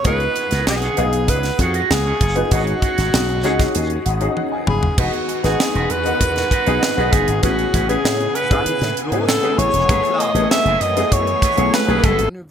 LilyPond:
<<
  \new Staff \with { instrumentName = "Alto saxophone" } { \time 4/4 \key e \major \tempo 4 = 98 b'4 gis'4 b'8 fis'8 gis'4 | fis'2. r8 gis'8 | fis'8. gis'8. b'2 gis'8 | fis'8. gis'8. b'4 r8 a'8 cis''8~ |
cis''8 dis''8 e''8 dis''8 cis''4 b'8 a'8 | }
  \new Staff \with { instrumentName = "Clean electric guitar" } { \time 4/4 \key e \major <b eis' gis' cis''>16 r8 <b eis' gis' dis''>16 r16 <b eis' gis' cis''>16 r4 <b eis' gis' cis''>16 <b eis' gis' dis''>16 r16 <b eis' gis' cis''>16 <b eis' gis' cis''>16 r16 | <cis' fis' gis' cis''>16 r16 <cis' fis' gis' cis''>16 <cis' fis' gis' cis''>16 r8 <cis' fis' gis' cis''>16 r2 r16 | <gis dis' fis' b'>16 r8 <gis dis' fis' cis''>16 r16 <gis dis' fis' b'>16 r4 <gis dis' fis' b'>16 <gis dis' fis' cis''>16 r16 <gis dis' fis' b'>16 <gis dis' fis' b'>16 r16 | <gis cis' e' b'>16 r16 <gis cis' e' b'>16 <gis cis' e' b'>16 r8 <gis cis' e' b'>16 r2 r16 |
<a e' gis' b'>16 r8 <a e' gis' cis''>16 r16 <a e' gis' b'>16 r4 <a e' gis' b'>16 <a e' gis' cis''>16 r16 <a e' gis' b'>16 <a e' gis' b'>16 r16 | }
  \new Staff \with { instrumentName = "Grand piano" } { \time 4/4 \key e \major << { r1 | r2 r8 fis''8 fis''16 gis''16 b''8 | r1 | r1 |
r1 | } \\ { <b dis' eis' gis'>4~ <b dis' eis' gis'>16 r16 <b dis' gis' eis''>4.~ <b dis' gis' eis''>16 r8 <b dis' eis' b'>16 | <cis' dis' fis' gis'>4~ <cis' dis' fis' gis'>16 r16 <cis' dis' fis' gis'>4 r16 <cis' dis' fis' gis'>4 r16 | <b dis' fis' gis'>8. <b dis' fis' b'>4 <b dis' fis' ais' b'>4 <b dis' fis' gis'>8 <b dis' fis' gis'>8. | <b cis' e' gis'>8. <b cis' e' gis'>4 <b cis' e' gis'>4 <b cis' e' gis'>8 <b cis' e' gis'>8. |
<a b e' gis'>8. <a b e' gis'>4 <a b e' gis'>4 <a b e' gis'>8 <a b e' gis'>8. | } >> }
  \new Staff \with { instrumentName = "String section" } { \clef bass \time 4/4 \key e \major << { r1 | r1 | <gis fis'>1 | <b gis''>1~ |
<b gis''>1 | } \\ { r1 | r1 | dis1 | cis1 |
<e a>1 | } >> }
  \new Staff \with { instrumentName = "Slap bass" } { \clef bass \time 4/4 \key e \major cis,8 r16 cis,16 b,,8 b,,8 cis,8 eis,8 cis,8 fis,,8 | gis,,8 r16 gis,,16 b,,8 cis,8 dis,8 gis,,8 r8 fis,,8 | e,,16 r8 gis,,16 r16 e,,16 e,8 e,8 r16 b,,16 r16 b,,16 fis,,16 gis,,16 | a,,8 a,,8 a,8 r16 gis,16 r16 a,16 r16 gis,16 a,16 r16 a,,16 e,,16 |
fis,,16 r8 a,,16 r16 fis,,16 fis,8 fis,8 r16 b,,16 r16 b,,16 fis,,16 gis,,16 | }
  \new DrumStaff \with { instrumentName = "Drums" } \drummode { \time 4/4 <hh bd>16 hh16 hh16 <hh sn>16 sn16 hh16 hh16 hh16 <hh bd>16 <hh sn>16 <hh bd>16 hh16 sn8 <hh bd>16 hh16 | <hh bd>16 hh16 <hh bd>16 <hh sn>16 sn16 hh16 hh16 <hh bd sn>16 hh16 hh16 hh16 hh16 tommh8 toml16 tomfh16 | <cymc bd>16 hh16 hh16 <hh sn>16 sn16 hh16 hh16 hh16 <hh bd>16 <hh sn>16 <hh bd>16 hh16 sn8 <hh bd>16 hh16 | <hh bd>16 hh16 <hh bd>16 hh16 sn16 hh16 hh16 <hh bd>16 hh16 <hh sn>16 hh16 hh16 sn16 hh16 hh16 hh16 |
<hh bd>16 hh16 hh16 hh16 sn16 hh16 hh16 hh16 <hh bd>16 hh16 <hh bd>16 hh16 sn16 hh16 <hh bd>16 hh16 | }
>>